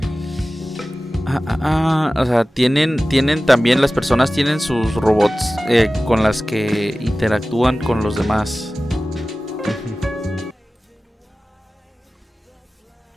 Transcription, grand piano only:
0.00 2.20 F5 medium
3.75 4.10 C#5 medium
4.12 5.18 C#5 medium
5.22 5.59 F#5 loud
5.58 5.79 F5 medium
5.79 6.49 D#5 loud
9.59 9.65 C5 medium
9.66 9.75 C#5 medium
10.03 10.51 C#5 medium

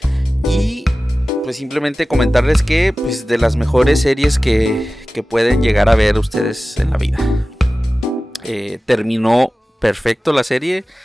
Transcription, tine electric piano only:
0.44 0.58 D4 medium
0.44 0.58 E4 medium
0.44 0.58 G4 medium
0.44 0.58 B4 loud
1.28 1.43 D4 medium
1.28 1.43 E4 medium
1.28 1.43 G4 medium
1.28 1.43 B4 medium
2.12 2.27 C4 medium
2.12 2.27 E4 medium
2.12 2.27 G4 medium
2.12 2.27 B4 medium
2.97 3.11 C4 medium
2.97 3.12 E4 medium
2.97 3.11 G4 medium
2.97 3.12 B4 medium
3.82 3.96 C4 medium
3.82 3.96 E4 medium
3.82 3.96 G4 medium
3.82 3.96 A4 medium
4.66 4.80 C4 medium
4.66 4.80 E4 medium
4.66 4.80 G4 medium
4.66 4.80 A4 loud
5.50 5.64 B3 medium
5.50 5.64 D4 medium
5.50 5.64 F#4 medium
5.50 5.64 A4 loud
6.34 6.48 B3 medium
6.34 6.48 D4 medium
6.34 6.48 F#4 medium
6.34 6.49 A4 medium
7.18 7.33 B3 medium
7.18 7.33 D4 medium
7.18 7.33 E4 medium
7.18 7.33 G4 medium
8.03 8.17 B3 medium
8.03 8.17 D4 medium
8.03 8.17 E4 medium
8.03 8.17 G4 medium

